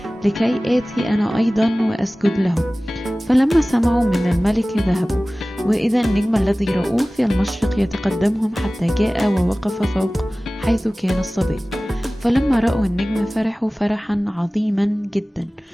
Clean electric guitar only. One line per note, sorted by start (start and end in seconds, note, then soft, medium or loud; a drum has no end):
0.35 0.55 C#4 medium
0.35 0.55 E4 medium
0.35 0.55 A4 loud
0.98 1.18 C#4 medium
0.98 1.18 E4 medium
0.98 1.18 A4 loud
1.62 1.78 C#4 medium
1.62 1.78 E4 medium
1.62 1.77 A4 loud
1.78 1.93 C#4 medium
1.78 1.92 E4 medium
1.78 1.92 A4 medium
2.25 2.44 C#4 medium
2.25 2.45 E4 loud
2.25 2.45 A4 loud
2.88 3.07 C#4 medium
2.88 3.08 E4 loud
2.88 3.08 A4 medium
3.51 3.71 C#4 medium
3.51 3.71 E4 medium
3.51 3.71 A4 medium
4.14 4.34 C#4 medium
4.14 4.34 E4 medium
4.14 4.34 A4 medium
4.78 4.97 C#4 medium
4.78 4.94 E4 medium
4.78 4.93 A4 loud
4.94 muted clean electric guitar stroke soft
5.41 5.60 D4 medium
5.41 5.60 G4 medium
5.41 5.61 B4 loud
6.04 6.23 D4 medium
6.04 6.23 G4 medium
6.04 6.24 B4 loud
6.52 muted clean electric guitar stroke soft
6.67 6.86 D4 loud
6.67 6.87 G4 medium
6.67 6.87 B4 loud
7.30 7.49 D4 medium
7.30 7.47 G4 medium
7.30 7.46 B4 loud
7.47 muted clean electric guitar stroke medium
7.93 8.13 D4 loud
7.93 8.13 F#4 medium
7.93 8.13 B4 loud
8.56 8.76 D4 medium
8.56 8.76 F#4 loud
8.56 8.76 B4 loud
9.20 9.39 D4 medium
9.20 9.39 F#4 medium
9.20 9.40 B4 medium
9.83 10.02 D4 medium
9.83 9.99 F#4 medium
9.83 9.98 B4 medium
10.00 muted clean electric guitar stroke medium
10.46 10.65 C#4 medium
10.46 10.66 E4 medium
10.46 10.66 A4 loud
11.09 11.28 C#4 medium
11.09 11.29 E4 medium
11.09 11.29 A4 loud
11.57 muted clean electric guitar stroke soft
11.72 11.92 C#4 medium
11.72 11.92 E4 medium
11.72 11.92 A4 loud
12.35 12.55 C#4 medium
12.35 12.55 E4 medium
12.35 12.55 A4 loud
12.99 13.18 C#4 loud
12.99 13.18 E4 medium
12.99 13.18 A4 loud